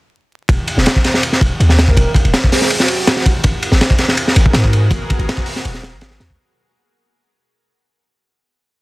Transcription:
0.49 D#1, kick, ride
0.68 ride
0.77 D#1, snare
0.86 snare, ride
0.96 kick
1.04 snare, ride
1.14 snare
1.23 ride
1.32 snare
1.41 D#1, kick, ride
1.60 D#2, ride
1.69 snare
1.79 snare, ride
1.88 A#4, kick
1.97 D#1, kick, ride
2.14 kick, ride
2.24 D#1, ride
2.34 snare, ride
2.44 kick
2.52 G#4, snare, open hi-hat
2.62 snare
2.70 ride
2.79 F#4, snare
2.88 ride
3.07 snare, ride
3.16 snare
3.26 kick, ride
3.44 G#1, kick, ride
3.62 ride
3.72 G#1, snare
3.81 snare, ride
3.90 kick
3.98 snare, ride
4.08 snare
4.17 ride
4.28 snare
4.36 G#1, ride
4.46 kick
4.53 G#2, snare, ride
4.64 kick
4.73 ride
4.91 G#1, kick, ride
5.10 kick, ride
5.19 G#1, ride
5.29 snare, ride
5.37 kick
5.46 open hi-hat
5.56 snare
5.65 D#1, ride
5.74 snare
5.83 snare, ride
5.93 G#1
6.01 snare, ride
6.11 snare
6.20 D#2, snare, ride
6.30 kick

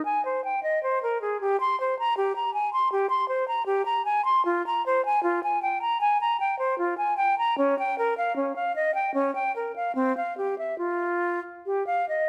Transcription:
0.05 G#5
0.25 C5
0.44 G5
0.63 D#5
0.83 C5
1.03 A#4
1.21 G#4
1.41 G4
1.60 C6
1.80 C5
1.99 A#5
2.17 G4
2.36 A#5
2.54 G#5
2.73 C6
2.92 G4
3.10 C6
3.29 C5
3.48 A#5
3.66 G4
3.85 A#5
4.05 G#5
4.25 C6
4.45 F4
4.67 A#5
4.86 C5
5.05 G#5
5.23 F4
5.43 G#5
5.62 G5
5.82 A#5
6.01 G#5
6.21 A#5
6.40 G5
6.59 C5
6.78 F4
6.98 G#5
7.17 G5
7.38 A#5
7.58 C#4
7.79 G5
7.98 A#4
8.18 F5
8.36 C#4
8.56 F5
8.76 D#5
8.95 G5
9.14 C#4
9.35 G5
9.56 A#4
9.76 F5
9.95 C4
10.17 F5
10.38 G4
10.58 E5
10.78 F4
11.66 G4
11.87 F5
12.09 D#5

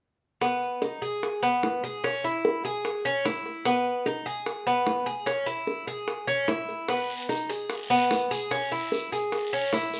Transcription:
0.41 B3, high bongo, maracas
0.62 maracas
0.82 D#4, high bongo, maracas
1.02 G#4, maracas
1.23 high bongo, maracas
1.43 B3, maracas
1.63 high bongo, low bongo, maracas
1.83 G#4, maracas
2.03 C#4, high bongo, maracas
2.24 E4, high bongo, maracas
2.44 high bongo, maracas
2.64 G#4, high bongo, maracas
2.85 high bongo, maracas
3.05 C#4, maracas
3.25 E4, high bongo, low bongo, maracas
3.46 high bongo, maracas
3.65 B3, high bongo, maracas
3.86 maracas
4.06 D#4, high bongo, maracas
4.26 G#4, maracas
4.46 high bongo, maracas
4.67 B3, maracas
4.87 high bongo, low bongo, maracas
5.06 G#4, maracas
5.26 C#4, high bongo, maracas
5.46 E4, high bongo, maracas
5.67 high bongo, maracas
5.87 G#4, high bongo, maracas
6.08 high bongo, maracas
6.28 C#4, maracas
6.48 E4, high bongo, low bongo, maracas
6.69 high bongo, maracas
6.88 B3, high bongo, long guiro, maracas
7.09 maracas
7.29 D#4, high bongo, short guiro, maracas
7.49 G#4, short guiro, maracas
7.70 high bongo, long guiro, maracas
7.90 B3, maracas
8.10 high bongo, low bongo, short guiro, maracas
8.31 G#4, short guiro, maracas
8.50 C#4, high bongo, long guiro, maracas
8.71 E4, high bongo, maracas
8.92 high bongo, short guiro, maracas
9.12 G#4, high bongo, short guiro, maracas
9.32 high bongo, long guiro, maracas
9.52 C#4, maracas
9.73 E4, high bongo, low bongo, short guiro, maracas
9.93 high bongo, short guiro, maracas

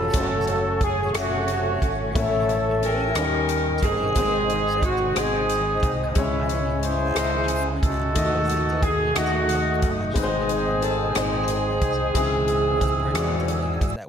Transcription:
Already playing: F1 C#3 G#3 C#4 F4 F#4 A4 B4 C#5 F5 B5
0.13 F#1 A3 C#4 F#4 C5 F#5 C#6, kick, closed hi-hat
0.23 C#5
0.47 closed hi-hat
0.81 G#4, kick, closed hi-hat
1.13 F#1 A3 C#4 F#4 E5, cross-stick, closed hi-hat
1.18 A3 C#4
1.48 closed hi-hat
1.82 G#1, kick, closed hi-hat
2.13 A1 A2 A3 C#4 E4 A4 E5, kick, closed hi-hat
2.17 C#5
2.49 closed hi-hat
2.83 C#4 G4 A#4, closed hi-hat
3.15 D#2 D#3 G3 C#4 D#4 A#4 D#5 G5, cross-stick, closed hi-hat
3.49 closed hi-hat
3.82 G1 C4 D#4 G#4, kick, closed hi-hat
4.15 G#1 G#2 G#3 C4 D#4 C5 D#5 G#5 D#6, kick, closed hi-hat
4.50 closed hi-hat
4.82 F#4, kick, closed hi-hat
5.14 G#1 G#3 C4 D#4 G#4 C5, cross-stick, closed hi-hat
5.19 C4 D#4
5.49 closed hi-hat
5.83 C2, kick, closed hi-hat
6.14 C#2 C#3 G#3 C#4 E4 G#5, kick, closed hi-hat
6.18 C#5
6.49 closed hi-hat
6.82 E4 G#4 C5, closed hi-hat
7.14 C#2 G#3 C#4 E4 D#5, cross-stick, closed hi-hat
7.48 closed hi-hat
7.82 C#2 D#4 F#4 A4, kick, closed hi-hat
8.15 D#2 D#3 A3 D#4 E4 D#5 F#5 D#6, kick, closed hi-hat
8.24 F#4
8.49 closed hi-hat
8.82 G#4, kick, closed hi-hat
9.14 D#2 A3 D#4 F#4 E5, cross-stick, closed hi-hat
9.18 A3 D#4
9.23 F#5
9.49 closed hi-hat
9.82 F#1, kick, closed hi-hat
10.13 G#1 G#2 G#3 C4 D#4 B4 C5 G#5 D#6, kick, closed hi-hat
10.19 C4 G#4 C5
10.49 closed hi-hat
10.82 A4, closed hi-hat
11.14 G#1 G#3 C4 D#4 G#4 C5, cross-stick, closed hi-hat
11.18 D#4
11.48 closed hi-hat
11.82 C2, kick, closed hi-hat
12.14 C#2 C#3 E3 G#3 G#4 G#5 E6, kick, closed hi-hat
12.48 closed hi-hat
12.81 kick, closed hi-hat
13.13 E2 E3 G#3 F#4 G#4 D5 F#5, cross-stick, closed hi-hat
13.48 closed hi-hat
13.81 G#1, kick, closed hi-hat

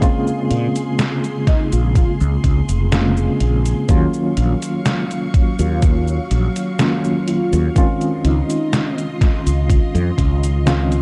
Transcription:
Already playing: A#3 C4 F4 G#4 C6
0.00 C#3 G#3 A#3 C4 F4, kick, closed hi-hat, cabasa
0.27 cabasa
0.51 A#2, closed hi-hat
0.76 closed hi-hat, cabasa
0.99 snare, closed hi-hat, cabasa
1.24 closed hi-hat, cabasa
1.47 D#4, kick, snare, closed hi-hat
1.72 A#1 F4, closed hi-hat, cabasa
1.95 F4, kick, closed hi-hat, cabasa
2.21 C#2, cabasa
2.44 C#2, kick, closed hi-hat
2.69 F1, closed hi-hat, cabasa
2.92 C#3 G#3 A#3 C4 F4, snare, closed hi-hat, cabasa
3.17 cabasa
3.40 A#1, closed hi-hat
3.66 closed hi-hat, cabasa
3.88 D#2 D#3 F#3 A#3 C#4 F4 F5 C#6, kick, closed hi-hat, cabasa
4.14 cabasa
4.37 A#1, closed hi-hat
4.62 closed hi-hat, cabasa
4.86 snare, closed hi-hat, cabasa
5.11 closed hi-hat, cabasa
5.34 kick, closed hi-hat
5.59 D#2 F4, closed hi-hat, cabasa
5.82 kick, closed hi-hat, cabasa
6.08 cabasa
6.31 A#1, closed hi-hat
6.56 closed hi-hat, cabasa
6.79 D#3 F#3 A#3 C#4 F4, snare, closed hi-hat, cabasa
7.04 cabasa
7.28 F4, closed hi-hat
7.53 D#2, closed hi-hat, cabasa
7.75 D#3 G#3 C4 C#4 F4 D#5 C6, kick, closed hi-hat, cabasa
8.01 closed hi-hat, cabasa
8.24 C#2 D#4, closed hi-hat
8.50 closed hi-hat, cabasa
8.73 snare, closed hi-hat, cabasa
8.98 closed hi-hat, cabasa
9.21 kick, snare, closed hi-hat
9.46 C#2, closed hi-hat, cabasa
9.70 kick, closed hi-hat, cabasa
9.95 F2, closed hi-hat, cabasa
10.18 C#2, kick, closed hi-hat
10.44 closed hi-hat, cabasa
10.66 D#3 G#3 C4 C#4 F4, snare, closed hi-hat, cabasa
10.92 closed hi-hat, cabasa

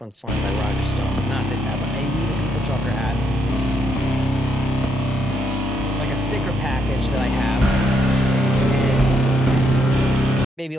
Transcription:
0.28 C1 C2 G2 C3
1.21 G1
1.65 C2 G2 C3
2.13 G#1
3.04 A#1
3.49 C2 G2 C3
3.94 C1 C2 G2 C3
4.87 G1
5.31 C2 G2 C3
5.78 G#1
6.70 A#1
7.17 C2 G2 C3
7.59 C1 C2 G2 C3 G3 D4, kick, crash
8.08 ride
8.54 D#1, ride
8.99 kick, ride
9.46 D#1, snare, ride
9.89 C1 C2 G2 C3, ride
10.36 D#1 C2 G2 C3, ride

